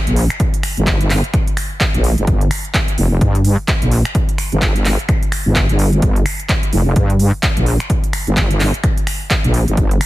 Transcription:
0.07 wobble bass A#1, closed hi-hat
0.16 open hi-hat
0.30 finger snap, closed hi-hat
0.40 kick, closed hi-hat
0.54 closed hi-hat
0.63 finger snap, open hi-hat
0.77 wobble bass G1, closed hi-hat
0.87 kick, clap, closed hi-hat
1.01 closed hi-hat
1.10 clap, open hi-hat
1.24 closed hi-hat
1.34 finger snap, kick, closed hi-hat
1.48 closed hi-hat
1.57 finger snap, open hi-hat
1.80 kick, clap, closed hi-hat
1.94 wobble bass A#1, closed hi-hat
2.04 open hi-hat
2.18 wobble bass G1, closed hi-hat
2.27 wobble bass G1, kick, closed hi-hat
2.41 closed hi-hat
2.51 finger snap, open hi-hat
2.65 closed hi-hat
2.74 kick, clap, closed hi-hat
2.88 closed hi-hat
2.98 wobble bass F1, open hi-hat
3.21 wobble bass G2, kick, closed hi-hat
3.35 closed hi-hat
3.45 open hi-hat
3.68 kick, clap, closed hi-hat
3.82 wobble bass A#1, closed hi-hat
3.91 open hi-hat
4.05 finger snap, closed hi-hat
4.15 kick, closed hi-hat
4.29 closed hi-hat
4.38 finger snap, open hi-hat
4.52 wobble bass G1, closed hi-hat
4.62 kick, clap, closed hi-hat
4.76 closed hi-hat
4.85 clap, open hi-hat
4.99 closed hi-hat
5.09 finger snap, kick, closed hi-hat
5.23 closed hi-hat
5.32 finger snap, open hi-hat
5.46 wobble bass G1
5.55 kick, clap, closed hi-hat
5.69 wobble bass G1, closed hi-hat
5.79 open hi-hat
5.93 closed hi-hat
6.02 wobble bass G1, kick, closed hi-hat
6.16 closed hi-hat
6.26 finger snap, open hi-hat
6.40 closed hi-hat
6.49 kick, clap, closed hi-hat
6.63 closed hi-hat
6.73 wobble bass F1, open hi-hat
6.96 wobble bass G2, kick, closed hi-hat
7.10 closed hi-hat
7.19 open hi-hat
7.43 kick, clap, closed hi-hat
7.57 wobble bass A#1, closed hi-hat
7.66 open hi-hat
7.80 finger snap, closed hi-hat
7.90 kick, closed hi-hat
8.04 closed hi-hat
8.13 finger snap, open hi-hat
8.27 wobble bass G1, closed hi-hat
8.37 kick, clap, closed hi-hat
8.51 closed hi-hat
8.60 clap, open hi-hat
8.74 closed hi-hat
8.84 finger snap, kick, closed hi-hat
8.97 closed hi-hat
9.07 finger snap, open hi-hat
9.30 kick, clap, closed hi-hat
9.44 wobble bass A#1, closed hi-hat
9.54 open hi-hat
9.68 wobble bass G1, closed hi-hat
9.77 wobble bass G1, kick, closed hi-hat
9.91 closed hi-hat
10.01 finger snap, open hi-hat

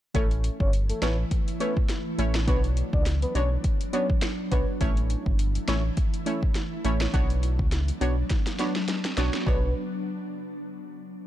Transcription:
0.14 analog synth bass A1, ambient pad E3 A3 E4, synth stab A3 C#4 E4 C#5, soft synth lead A4, kick, closed hi-hat
0.31 closed hi-hat
0.44 closed hi-hat
0.60 analog synth bass G1, soft synth lead C#5, kick
0.73 closed hi-hat
0.89 soft synth lead A4, closed hi-hat
1.02 analog synth bass A1, synth stab A3 C#4 E4 C#5, soft synth lead B4, finger snap, snare, closed hi-hat
1.31 kick, closed hi-hat
1.48 closed hi-hat
1.60 synth stab A3 C#4 E4 C#5, soft synth lead B4, closed hi-hat
1.77 kick
1.89 snare, closed hi-hat
2.18 analog synth bass A1, synth stab A3 C#4 E4 C#5, closed hi-hat
2.35 finger snap, snare
2.47 analog synth bass B1, ambient pad F#3 B3 D4, synth stab B3 D4 F#4 C#5, soft synth lead B4, kick, closed hi-hat
2.64 closed hi-hat
2.77 closed hi-hat
2.93 analog synth bass C#2, soft synth lead D5, kick
3.06 snare, closed hi-hat
3.22 soft synth lead B4, closed hi-hat
3.35 analog synth bass B1, synth stab B3 D4 F#4 C#5, soft synth lead C#5, closed hi-hat
3.64 kick, closed hi-hat
3.81 closed hi-hat
3.93 synth stab B3 D4 F#4 C#5, soft synth lead C#5, closed hi-hat
4.10 kick
4.22 finger snap, snare, closed hi-hat
4.51 analog synth bass B1, synth stab B3 D4 F#4 C#5, soft synth lead B4, kick, closed hi-hat
4.80 analog synth bass A1, ambient pad E3 A3 E4, synth stab A3 C#4 E4 C#5, kick, closed hi-hat
4.97 closed hi-hat
5.10 closed hi-hat
5.26 analog synth bass G1, kick
5.39 closed hi-hat
5.55 closed hi-hat
5.68 analog synth bass A1, synth stab A3 C#4 E4 C#5, finger snap, snare, closed hi-hat
5.97 kick, closed hi-hat
6.14 closed hi-hat
6.26 synth stab A3 C#4 E4 C#5, closed hi-hat
6.43 kick
6.55 snare, closed hi-hat
6.84 analog synth bass A1, synth stab A3 C#4 E4 C#5, closed hi-hat
7.01 finger snap, snare
7.13 analog synth bass B1, ambient pad F#3 B3 D4, synth stab B3 D4 F#4 C#5, kick, closed hi-hat
7.30 closed hi-hat
7.43 closed hi-hat
7.59 analog synth bass C#2, kick
7.72 snare, closed hi-hat
7.88 closed hi-hat
8.01 analog synth bass B1, synth stab B3 D4 F#4 C#5, closed hi-hat
8.30 kick, snare, closed hi-hat
8.47 snare, closed hi-hat
8.59 synth stab B3 D4 F#4 C#5, snare, closed hi-hat
8.76 snare
8.88 snare, closed hi-hat
9.05 snare, closed hi-hat
9.17 analog synth bass B1, synth stab B3 D4 F#4 C#5, snare, closed hi-hat
9.34 snare
9.46 analog synth bass B1, synth stab B3 D4 F#4 C#5, soft synth lead B4, kick

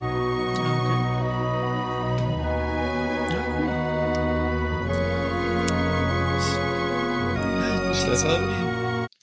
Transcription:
Already playing: harp B2 F#3 B3 D#4 F#4
0.00 double bass section B1, cello section B2, viola section F#3 D#4, violin section B3 B4 C#6, clarinet F#4, bassoon F#4, oboe D#5
0.18 violin section D#4
0.39 violin section F#4
0.60 violin section D#4
0.80 violin section B3
1.00 violin section D#4
1.21 bassoon D#4, violin section F#4 B5, clarinet F#4, oboe D#5
1.41 violin section D#4
1.61 violin section B3, bassoon F#4
1.82 violin section D#4
2.03 bassoon D#4, violin section F#4
2.24 harp D#3, violin section D#4
2.30 harp B3
2.35 harp D#4
2.39 cello section D#2, double bass section D#2, viola section B3, violin section B3 G#5, harp F#4
2.43 bassoon D#4, clarinet F#4, oboe B4
2.66 violin section D#4
2.85 bassoon C#4, violin section F#4
3.06 violin section D#4
3.27 bassoon B3, violin section B3
3.46 violin section D#4
3.66 bassoon D#4, violin section F#4 F#5, clarinet F#4, oboe B4
3.85 violin section D#4
4.04 violin section B3
4.25 violin section D#4
4.46 violin section F#4 B5
4.65 violin section D#4
4.70 harp F2
4.75 harp B3
4.80 harp C#4
4.84 double bass section F1, cello section F2, viola section A#3, violin section F4 F5 C#6, harp G#4, clarinet G#4
4.88 bassoon C#4, viola section C#4, oboe B4
5.28 bassoon F4
5.69 bassoon D#4
6.09 viola section G#3, bassoon F4, violin section G#4 C#5
6.51 viola section C#4
6.93 viola section B3
7.18 harp F#2
7.23 harp A#3
7.28 harp C#4
7.32 double bass section F#1, viola section A#3 C#4, harp F#4, clarinet F#4, violin section F#4 D#6, oboe A#4
7.36 cello section F#2, timpani F#2, bassoon D#4, violin section F#5
7.78 viola section C#4, bassoon C#4
8.21 bassoon A#3, viola section B3
8.61 double bass section A#1, cello section A#2, viola section A#3, violin section F#5 C#6

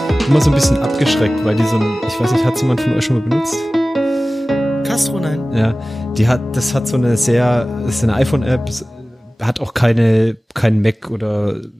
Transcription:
Already playing: grand piano E3, string section G#4 C#5 B5 E6
0.00 grand piano B3 C#4 G#4 B4
0.09 nylon-string guitar G#4, kick
0.20 snare, closed hi-hat
0.25 closed hi-hat
0.31 nylon-string guitar E4, closed hi-hat
0.36 closed hi-hat
0.42 kick, closed hi-hat
0.52 nylon-string guitar C#4
0.63 kick, closed hi-hat
0.83 grand piano E3 B3 C#4 G#4 B4, closed hi-hat, open hi-hat
0.90 closed hi-hat
0.95 closed hi-hat
1.00 closed hi-hat
1.06 analog polysynth E2 B2 A3, nylon-string guitar D#4, string section A4 B4 B5 E6
1.60 nylon-string guitar E4
1.81 nylon-string guitar G#4
2.02 nylon-string guitar E4
2.24 nylon-string guitar F#4
2.34 nylon-string guitar E4
2.56 nylon-string guitar G#4
2.78 nylon-string guitar D#4
3.31 nylon-string guitar E4
3.52 nylon-string guitar G#4
3.74 nylon-string guitar E4
3.95 nylon-string guitar C#4
4.49 analog polysynth E2 C#3 G#3, nylon-string guitar C#4

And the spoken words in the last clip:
immer so ein bisschen abgeschreckt, weil die so ein, ich weiß nicht, hat jemand von euch schon mal benutzt? Castro, nein. Ja, die hat, das hat so eine sehr, das ist eine iPhone-App, hat auch keine, kein Mac oder